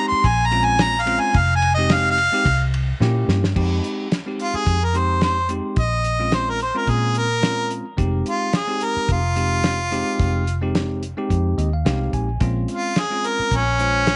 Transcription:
Already playing: G#3 C4 D#4 G4
0.08 C6, muted fingered electric bass stroke
0.24 A#1 G#5, kick, ride
0.46 A#5
0.51 G#3 C4 C#4 F4, ride
0.64 G#5
0.79 A#5, snare, ride
1.01 F5
1.06 G#3 C4 C#4 F4, ride
1.20 G#5
1.34 F1 F5, kick, ride
1.56 G#5
1.62 ride
1.75 G#3 C4 D#4 D#5
1.79 G4
1.90 F5, snare, ride
2.11 F5
2.18 ride
2.32 G#3 C4 D#4 G4
2.45 C2, kick, ride
2.74 ride
3.00 A#2 A#3 C#4 E4 G4, snare
3.28 G2, snare
3.44 snare
3.55 F2 G#3 C4 D#4 G4, kick, crash
3.84 closed hi-hat
4.12 snare, closed hi-hat
4.26 G#3 C4 D#4 G4
4.39 F4, closed hi-hat
4.54 G#4, muted fingered electric bass stroke
4.67 F2, kick, closed hi-hat
4.84 A#4
4.94 G#3 C4 D#4 G4 C5, closed hi-hat
5.21 C5, snare, closed hi-hat
5.49 G#3 C4 D#4 G4, closed hi-hat
5.76 A#1 D#5, kick, closed hi-hat
6.04 closed hi-hat
6.19 G#3 C4 C#4 F4
6.32 C5, snare, closed hi-hat
6.50 A#4
6.60 C5, closed hi-hat
6.74 G#3 C4 C#4 F4 A#4
6.87 A#2 G#4, kick, closed hi-hat
7.15 A#4, closed hi-hat
7.41 G#3 C4 C#4 F4, snare, closed hi-hat
7.70 closed hi-hat
7.97 F1 G#3 C4 D#4 G4, kick, closed hi-hat
8.26 F4, closed hi-hat
8.53 G#4, snare, closed hi-hat
8.67 G#3 C4 D#4 G4
8.81 A#4, closed hi-hat
8.96 muted fingered electric bass stroke
9.09 F1 F4, kick, closed hi-hat
9.35 G#3 C4 D#4 G4, closed hi-hat
9.64 snare, closed hi-hat
9.91 G#3 C4 D#4 G4, closed hi-hat
10.19 F1, kick, closed hi-hat
10.47 closed hi-hat
10.61 G#3 C4 D#4 G4
10.75 snare, closed hi-hat
11.03 closed hi-hat
11.17 G#3 C4 D#4 G4
11.30 F2, kick, closed hi-hat
11.58 D#2 D#5, closed hi-hat
11.73 F5
11.85 C2 G#3 C4 D#4 G4 F5, snare, closed hi-hat
12.13 A#1 G#5, kick, closed hi-hat
12.40 A#1 G#3 C4 C#4 F4, kick, closed hi-hat
12.68 F4, closed hi-hat
12.96 G#4, snare, closed hi-hat
13.10 G#3 C4 C#4 F4
13.24 A#4, closed hi-hat
13.39 muted fingered electric bass stroke
13.51 A#1, kick, closed hi-hat
13.56 C#4
13.79 G#3 C#4 F4 C5, closed hi-hat
14.07 snare, closed hi-hat

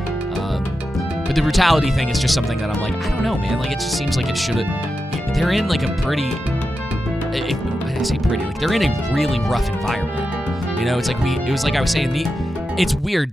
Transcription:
Already playing: G1 D4 G4
0.05 F3 F4 F5, high bongo, high conga, high timbale
0.20 high bongo, high conga, high timbale
0.35 A#3 A#4 D5, high bongo, high conga, high timbale
0.50 C2 G3 G4 A#4, high bongo, high conga
0.65 E3 E4 E5, high bongo, high conga, high timbale
0.80 G3 G4 A#4, high conga, high timbale
0.95 F2 E5 G5, high bongo, low bongo, high conga
1.10 E3 E4 E5, high bongo, high conga, high timbale
1.25 C5 F5, high bongo, high conga, high timbale
1.40 A3 A4 C5, high bongo, high conga
1.54 A4 D5, high bongo, high conga, high timbale
1.70 C2 E3 E4 C5 E5, high bongo, high conga, low conga, high timbale
1.84 A3 A4 C5, high bongo, high conga, low conga
1.99 A3 A4 C5 D5 F5, high conga, high timbale
2.14 C2, high bongo, low bongo, high conga, high timbale
2.29 D#3 D#4 C5 D#5, high bongo, high conga
2.44 D#3 D#4 D#5, high bongo, high timbale
2.59 A4 C5, high bongo, high conga, high timbale
2.74 G3 G4 A#4, high bongo, high conga, high timbale
2.89 F2 A3 F4 A4 C5, high bongo, high conga
3.04 D#3 D#4 D#5, high bongo, high conga
3.18 C2 A3 A4 C5, high conga, low timbale
3.33 A#1 F5 A5, high bongo, low bongo, high conga
3.48 D3 D4 D5, high bongo, high conga, low timbale
3.64 D5 G5, high bongo, high conga, high timbale
3.78 F3 F4 A4, high bongo, high conga
3.93 D5 F5, high bongo, high conga, high timbale
4.07 F2 D3 D4 D5, high bongo, high conga, low conga, high timbale
4.23 F3 F4 A4 A#4 E5, high bongo, high conga, low conga
4.37 F3 F4 A4, high conga, high timbale
4.52 G2 F5 A5, high bongo, low bongo, high conga, high timbale
4.68 D3 D4 D5, high bongo, high conga
4.83 D3 D4 D5 G5, high bongo, high conga, high timbale
4.98 high bongo, high conga, high timbale
5.12 F3 F4 G4 D5 F5, high bongo, high conga, high timbale
5.27 C2 G3 G4 A#4, high bongo, high conga
5.42 E3 E4 C5 E5, high bongo, high conga, high timbale
5.57 E2 G3 G4 A#4, high conga, high timbale
5.72 F2 C5 E5, high bongo, low bongo, high conga, low timbale
5.87 E3 E4 E5, high bongo, high conga, high timbale
6.02 A4 D5, high bongo, high conga, high timbale
6.16 A3 A4 C5, high bongo, high conga
6.31 high bongo, high conga, high timbale
6.46 C2 E3 E4 F4 A4 E5, high bongo, high conga, low conga, high timbale
6.61 A3 A4 C5, high bongo, high conga, low conga
6.76 A3 A4 C5, high conga, high timbale
6.91 A1, high bongo, low bongo, high conga, high timbale
7.06 E3 E4 A4 C#5 E5, high bongo, high conga
7.21 E3 E4 E5, high bongo, high conga, high timbale
7.36 high bongo, high conga
7.41 high timbale
7.51 G3 G4 A4, high bongo, high conga
7.61 low timbale
7.65 E2 G3 G4 A4, high bongo, high conga
7.71 low timbale
7.80 E3 E4 E5, high bongo, high conga, low timbale
7.94 E2 G3 G4 A4, high bongo
8.00 low timbale
8.09 D2, low bongo, high conga, low timbale
8.20 low timbale
8.25 F3 E4 F4 G4 F5, low bongo, high conga
8.30 low timbale
8.39 F4 A4, cowbell, high conga, low agogo
8.54 A3 A4 C5, high conga
8.68 A4 D5, cowbell, high conga, low agogo
8.84 D2 F3 F4 D5 F5, high conga, low conga, low agogo
8.99 C5 E5, cowbell, high conga
9.14 A3 A4 A#4 C5 D5, high conga, low agogo
9.28 G1, cowbell, high conga, low agogo
9.43 G3 G4 G5, high conga
9.58 G3 G4 C5 G5, cowbell, high conga, low agogo
9.73 G4 A#4, cowbell, high conga
9.88 A#3 A#4 D5, cowbell, high conga, low agogo
10.02 D2 E4 G4, high conga
10.17 G3 G4 G5, cowbell, high conga, low agogo
10.32 A#3 A#4 D5, high conga, low agogo
10.46 F2, cowbell, high conga
10.62 F3 C4 F4 G4 F5, cowbell, high conga, low agogo
10.77 cowbell, high conga, low agogo
10.91 A3 F4 A4 C5, high conga
11.06 A4 C5, cowbell, high conga, low agogo
11.21 F2 F3 F4 A#4 D5 F5, high conga, low conga, low agogo
11.36 C5 F5, cowbell, high conga, low conga
11.50 A3 A4 C5 E5, high conga, low agogo
11.65 A1 A4 D5, cowbell, high conga, low timbale, low agogo
11.80 E3 E4 A4 C#5 E5, high conga
11.95 E3 E4 E5, cowbell, high conga, low agogo
12.11 cowbell, high conga
12.25 G3 G4 A4, cowbell, high conga, low agogo
12.40 E2, high conga
12.55 E3 E4 E5, cowbell, high conga, low agogo
12.69 E2 G3 G4 A4, high conga, low agogo
12.84 D2, cowbell, high conga

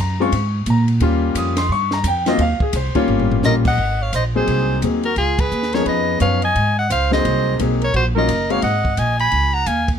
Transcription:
Already playing: F#2
0.01 A#5
0.20 G#3 C4 C#4 F4 C#6
0.32 G#2, kick, ride
0.66 A#2, kick, hi-hat pedal, ride
0.70 A#5
0.88 ride
1.00 D#2 G3 A#3 C#4 F4, kick, ride
1.35 F2 D#6, kick, hi-hat pedal, ride
1.57 C6, snare, ride
1.69 G2 C#6, kick
1.91 A#5, snare
2.04 F2 G5, kick, hi-hat pedal, ride
2.26 F#3 A#3 C4 F4 D#5, snare, ride
2.38 D#2 F5, kick, ride
2.60 G#4, muted upright bass stroke, kick
2.73 C2 C5, kick, hi-hat pedal, ride
2.95 G3 A#3 C#4 F4 C#5, muted upright bass stroke, kick, ride
3.08 G1
3.20 floor tom
3.32 floor tom
3.43 A#1 G3 A#3 C#4 F4 A#4 D#5, snare, hi-hat pedal
3.65 D#5 F#5, kick, crash
3.78 G#1, kick
4.02 C#5 F5
4.13 A#1 C5 D#5, kick, hi-hat pedal, ride
4.35 F#3 A#3 C4 D#4 G#4 C5
4.47 C2, kick, ride
4.82 D#2 F#3 A#3 C4 D#4 G#4, kick, hi-hat pedal, ride
5.03 F#4 A#4, ride
5.16 C#2 F4 G#4, kick, ride
5.39 G#4 B4, kick, ride
5.51 D#2, hi-hat pedal
5.63 snare
5.73 F3 B3 C#4 D#4 G#4 A#4 C#5, snare, ride
5.86 F2 B4 D#5, kick, ride
6.20 F#2 F3 B3 C#4 D#4 B4 C#5 F5, kick, hi-hat pedal, ride
6.42 D#5 G#5, ride
6.55 G#2, kick, ride
6.79 D#5 F#5
6.90 C#2 C5 F5, kick, hi-hat pedal, ride
7.11 F#3 A#3 C4 D#4 G#4 C5 D#5, snare
7.25 C2, kick, ride
7.59 B1 F#3 A#3 C4 D#4 G#4, kick, hi-hat pedal, ride
7.82 A#4 C#5, ride
7.94 A#1 F#4 C5, kick, ride
8.15 F#3 A#3 C#4 D#4 F4 A#4 D#5
8.29 F#1, kick, hi-hat pedal, ride
8.50 G#3 A#3 C4 D#4 F#4 C#5 F5, ride
8.62 G#1 D#5 F#5, kick, ride
8.85 kick
8.96 A#1 D#5 G#5, kick, hi-hat pedal, ride
9.19 G#5 B5, ride
9.31 C#2, kick, ride
9.54 F#5 A#5
9.66 D#2 F5 G#5, kick, hi-hat pedal, ride
9.88 kick, ride

